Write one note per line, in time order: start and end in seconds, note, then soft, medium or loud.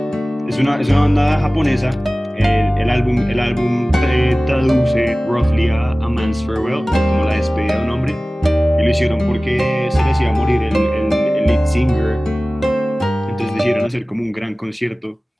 0.00 0.89 D3 soft
0.00 0.11 A3 soft
0.00 0.51 D4 soft
0.00 0.85 F#4 soft
0.00 0.90 A4 soft
0.00 0.49 D5 soft
0.12 0.84 A3 soft
0.52 3.93 D4 soft
0.88 2.10 G1 medium
0.88 3.92 G2 soft
0.88 3.88 A#4 soft
1.28 3.54 F4 soft
1.65 3.16 G3 soft
2.06 2.43 D#5 medium
2.40 3.60 G1 medium
2.40 3.92 D3 soft
2.44 3.93 F5 medium
3.17 3.92 G3 soft
3.57 3.89 F4 soft
3.89 5.10 D2 medium
3.89 6.91 D3 soft
3.93 4.68 A3 soft
3.93 5.07 C4 soft
3.93 4.30 F#4 soft
3.93 6.95 C5 soft
3.93 4.69 F#5 medium
4.31 6.54 F#4 soft
4.69 6.16 A3 soft
4.69 6.51 D5 medium
5.07 6.93 C4 soft
5.41 6.61 D2 medium
5.41 6.88 A2 soft
6.17 6.87 A3 soft
6.56 6.88 F#4 soft
6.87 6.93 A#4 medium
6.91 8.12 D#2 medium
6.91 8.42 D#3 medium
6.91 7.67 G3 soft
6.91 8.07 C4 soft
6.91 7.29 G4 soft
6.91 9.91 A#4 soft
6.91 7.69 C5 medium
7.31 9.57 G4 soft
7.69 9.18 G3 soft
7.69 8.40 D#5 medium
8.08 11.09 C4 soft
8.42 9.63 D#2 medium
8.42 9.90 D#3 soft
8.42 9.59 D5 medium
9.20 10.70 G3 soft
9.58 9.91 G4 soft
9.58 9.97 C5 medium
9.93 11.15 D2 medium
9.93 11.47 D3 soft
9.93 10.33 G4 soft
9.99 10.75 A4 medium
10.35 11.44 G4 soft
10.71 11.47 G3 soft
10.71 11.11 C5 medium
11.10 12.63 C4 soft
11.10 12.60 D5 medium
11.45 12.69 D2 medium
11.45 13.01 D3 soft
11.45 12.97 C5 soft
11.89 12.98 F#4 soft
12.26 12.97 A3 soft
12.62 13.02 C4 soft
12.62 13.02 C5 medium
13.00 13.87 G2 soft
13.00 13.39 G4 soft
13.00 13.61 A#4 medium
13.40 13.87 G4 soft
13.59 13.87 D5 medium
13.80 13.87 G3 soft